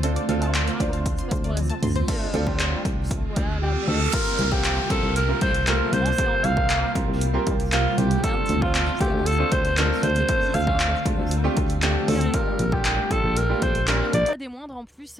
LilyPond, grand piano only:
\new Staff \with { instrumentName = "Grand piano" } { \time 4/4 \key d \minor \tempo 4 = 117 <c' d' f' a'>16 r16 <c' d' f' a'>8. r16 <c' d' f' c''>4. r4 | <c' d' f' a'>16 r16 <c' d' f' a'>16 <c' d' f' g'>4. r4. r16 | <bes c' f' g' bes'>8 r16 <bes c' f' g' bes'>8 r16 <bes c' f' g' bes'>8 r16 <bes c' f' g' bes'>8 r16 <bes c' f' g' bes'>8. r16 | <bes c' f' g' a'>8 r16 <bes c' f' g' bes'>8 r16 <bes c' f' g' bes'>8 r16 <bes c' f' g' bes'>8 r16 <bes c' f' g' bes'>8. r16 |
<a c' d' f' a'>8 r16 <a c' d' f' a'>8 r16 <a c' d' f' a'>8 r16 <a c' d' f' c''>8 r16 <a c' d' f' a'>8. r16 | <a c' d' f' a'>8 r16 <a c' d' f' a'>8 r16 <a c' d' f' a'>8 r16 <a c' d' f' g'>8 r16 <a c' d' f' a'>8. r16 | <g bes d' f' g'>8 r16 <g bes d' f' g'>8 r16 <g bes d' f' g'>8 r16 <g bes d' f' g'>8 r16 <g bes d' f' bes'>8. r16 | }